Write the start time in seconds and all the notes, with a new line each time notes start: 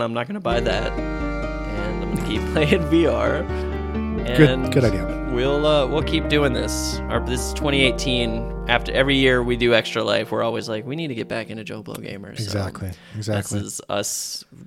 0.46 F3
0.51 G1 G3 A#3 G4 A#4 F5 G5 D6
0.57 G4
0.74 F3 F4
0.97 D#4 D#5
1.20 G1 D4 D5
1.42 D#4 D#5
1.77 F3 F4
1.86 F3 A#3
1.92 G4
2.28 D3
2.34 D2 F#3 A3 F#4 A4 D5 F#5
2.40 F#4
2.58 D4 D5
3.26 G3 G4
3.49 D2 F#3 F#4
3.69 D3 G3 A3 G4
3.75 F#4
3.94 A3 A4
4.11 F3
4.17 G1 G3 A#3 G4 A#4 F5 G5
4.23 G4
4.41 F3 F4
4.63 G2 D#4 D#5
4.86 G1 D4 D5
5.09 D#4 D#5
5.45 F3 F4
5.95 C3
6.00 C2 G3 A#3 G4 A#4 D#5 G5 C6
6.06 D#4
6.24 D#4 D#5
6.92 G3 G4
7.15 C2 F3 F4
7.37 G3 G4
7.61 D#4 D#5
7.72 F3
7.84 G1 A#3 F4 A#4 D5 G5
7.96 G4